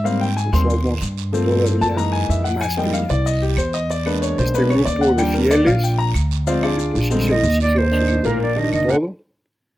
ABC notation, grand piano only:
X:1
M:4/4
L:1/8
Q:1/4=187
K:Bbmix
V:1 name="Grand piano"
f g a c'3 z2 | z3 =a ^a ^g =e ^f | a g f d e G c e | d =B _d c B d =d ^f |
g B d f g b z2 | [Fcdf] [DFAd]3 z4 | [K:Cm] z [E,DE]2 [B,,B,B]2 [E,DE]2 [B,,B,B] |]
V:2 name="Grand piano"
[G,B,C] z2 [G,B,C] z4 | [F,=A,B,C]4 [=E,^G,^A,^D]3 z | z [G,A,B,E] z6 | z [^G,^A,D]3 [G,A,D] z3 |
[F,G,D] z6 z | [F,A,C] z3 [D,G,A,C] z3 | [K:Cm] z8 |]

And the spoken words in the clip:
pues somos todavía más creyentes. Este grupo de fieles, eh, pues sí se deshizo absolutamente de todo